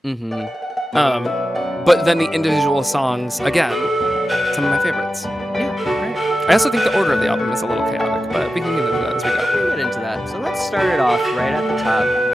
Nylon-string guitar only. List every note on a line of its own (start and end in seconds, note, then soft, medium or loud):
0.93 1.52 B2 medium
1.24 1.73 F#3 soft
1.24 1.73 B3 soft
1.24 1.74 D4 soft
1.55 2.15 F#2 soft
1.86 2.10 F#3 soft
1.86 2.11 B3 soft
1.86 2.11 D4 soft
2.16 2.76 G2 medium
2.47 2.96 G3 soft
2.47 2.97 B3 soft
2.47 2.97 D4 soft
2.78 3.37 D3 medium
3.09 3.33 G3 soft
3.09 3.33 B3 soft
3.09 3.33 D4 soft
3.40 4.59 B2 medium
4.00 4.60 F#3 soft
4.00 4.60 B3 soft
4.00 4.60 D4 soft
4.62 5.82 G2 medium
5.24 5.84 G3 soft
5.24 5.84 B3 soft
5.24 5.84 D4 soft
5.86 7.05 D3 medium
6.47 7.06 A3 soft
6.47 7.07 D4 soft
6.47 7.07 F#4 soft
7.09 8.28 A2 medium
7.69 8.29 A3 soft
7.69 8.29 C#4 soft
7.69 8.30 E4 soft
8.31 9.50 B2 medium
8.92 9.52 B3 soft
8.92 9.52 D4 soft
8.92 9.52 F#4 soft
9.54 10.73 G2 medium
10.14 10.74 B3 soft
10.14 10.75 D4 soft
10.14 10.75 G4 soft
10.76 11.96 D3 medium
11.38 11.98 A3 soft
11.38 11.98 D4 soft
11.38 11.98 F#4 soft
12.01 12.33 B2 medium